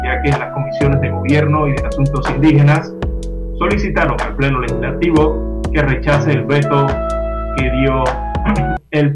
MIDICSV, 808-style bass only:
0, 0, Header, 1, 2, 480
1, 0, Start_track
1, 0, Tempo, 967742
1, 642, Time_signature, 4, 2, 24, 8
1, 4350, End_track
2, 0, Start_track
2, 0, Title_t, "808-style bass"
2, 0, Program_c, 0, 38
2, 0, Note_on_c, 0, 37, 103
2, 152, Note_off_c, 0, 37, 0
2, 401, Note_on_c, 0, 42, 96
2, 782, Note_on_c, 0, 28, 92
2, 789, Note_off_c, 0, 42, 0
2, 877, Note_off_c, 0, 28, 0
2, 880, Note_on_c, 0, 30, 101
2, 1245, Note_off_c, 0, 30, 0
2, 1499, Note_on_c, 0, 30, 92
2, 1827, Note_off_c, 0, 30, 0
2, 1842, Note_on_c, 0, 30, 103
2, 2542, Note_off_c, 0, 30, 0
2, 2563, Note_on_c, 0, 33, 108
2, 2793, Note_off_c, 0, 33, 0
2, 2801, Note_on_c, 0, 33, 105
2, 3044, Note_on_c, 0, 45, 95
2, 3051, Note_off_c, 0, 33, 0
2, 3175, Note_off_c, 0, 45, 0
2, 3419, Note_on_c, 0, 33, 98
2, 3747, Note_off_c, 0, 33, 0
2, 3762, Note_on_c, 0, 33, 96
2, 4126, Note_off_c, 0, 33, 0
2, 4142, Note_on_c, 0, 33, 100
2, 4350, Note_off_c, 0, 33, 0
2, 4350, End_track
0, 0, End_of_file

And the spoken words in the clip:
ya que en las comisiones de gobierno y de asuntos indígenas solicitaron al Pleno Legislativo que rechace el veto que dio el